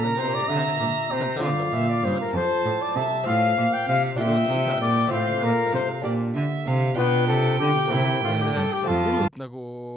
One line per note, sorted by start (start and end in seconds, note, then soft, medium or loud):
0.00 0.15 A#2 medium
0.00 0.18 A#2 medium
0.00 1.35 A#3 soft
0.00 1.36 D4 soft
0.00 1.37 G4 medium
0.00 0.20 A#4 medium
0.00 1.38 A#5 medium
0.18 0.46 C3 medium
0.18 0.48 C3 medium
0.18 0.36 C5 medium
0.34 0.50 D5 medium
0.48 0.77 D3 medium
0.48 0.57 D3 medium
0.48 1.13 E5 medium
0.80 1.08 A#2 medium
0.80 0.88 A#2 medium
1.11 1.41 C3 medium
1.11 1.39 C3 medium
1.11 1.44 C5 medium
1.37 1.69 A3 medium
1.37 3.22 F4 medium
1.41 1.49 D3 medium
1.41 1.69 D3 medium
1.41 1.75 D5 medium
1.41 2.33 F5 medium
1.72 2.02 A#2 medium
1.72 2.00 A#2 medium
1.72 1.89 E5 medium
1.89 2.06 D5 medium
2.03 2.31 G2 medium
2.03 2.11 G2 medium
2.03 2.20 C5 medium
2.20 2.35 A#4 medium
2.34 2.42 F2 medium
2.34 2.62 F2 medium
2.34 2.83 C5 loud
2.34 3.25 A5 medium
2.64 2.72 A2 medium
2.64 2.93 A2 medium
2.81 2.98 D5 medium
2.96 3.04 C3 medium
2.96 3.24 C3 medium
2.96 3.26 E5 loud
3.24 3.55 A2 medium
3.24 3.54 A2 medium
3.24 4.15 C4 medium
3.24 4.16 F4 medium
3.24 4.17 F5 medium
3.24 3.75 F5 loud
3.57 3.65 A#2 medium
3.57 3.85 A#2 medium
3.73 3.88 G5 loud
3.87 4.18 C3 medium
3.87 4.16 C3 medium
3.87 4.02 F5 loud
4.16 4.48 A#2 medium
4.16 4.47 A#2 medium
4.16 5.07 D4 medium
4.16 5.08 F4 medium
4.16 4.80 E5 loud
4.16 5.10 G5 medium
4.49 4.80 C3 medium
4.49 4.78 C3 medium
4.80 5.11 A#2 medium
4.80 5.09 A#2 medium
4.80 5.11 D5 loud
5.07 5.41 A2 medium
5.07 6.00 A3 medium
5.07 6.00 C4 medium
5.07 6.01 F4 medium
5.12 5.40 A2 medium
5.12 5.45 C5 medium
5.12 6.03 F5 medium
5.42 5.50 A#2 medium
5.42 5.70 A#2 medium
5.42 5.74 A#4 loud
5.73 5.81 C3 medium
5.73 6.02 C3 medium
5.73 5.88 C5 medium
6.02 6.35 A#2 medium
6.02 6.32 A#2 medium
6.02 6.93 D4 medium
6.02 6.94 G4 medium
6.02 6.12 D5 medium
6.35 6.43 D3 medium
6.35 6.64 D3 medium
6.35 6.68 E5 medium
6.66 6.97 C3 medium
6.66 6.95 C3 medium
6.66 6.96 F5 medium
6.95 7.30 B2 medium
6.95 7.26 B2 medium
6.95 7.88 D4 medium
6.95 7.88 F4 medium
6.95 7.27 B4 loud
6.95 8.83 G5 loud
7.28 7.60 C3 medium
7.28 7.57 C3 medium
7.28 7.59 A4 loud
7.60 7.68 D3 medium
7.60 7.89 D3 medium
7.60 7.92 G4 loud
7.87 8.23 C3 medium
7.87 8.82 A#3 medium
7.87 8.83 C4 medium
7.87 8.23 E4 medium
7.87 8.84 G4 medium
7.92 8.20 C3 medium
8.23 8.54 A2 medium
8.23 8.52 A2 medium
8.23 8.31 F4 medium
8.41 8.47 G4 medium
8.55 8.63 G2 medium
8.55 8.84 G2 medium
8.55 8.74 A4 medium
8.73 8.89 G4 medium
8.82 9.16 A3 medium
8.82 9.17 C4 medium
8.82 9.29 F4 medium
8.82 9.29 A5 medium
8.87 9.16 F2 medium
8.87 9.19 F2 medium
8.87 9.29 F4 medium
9.19 9.27 G2 medium
9.19 9.29 G2 medium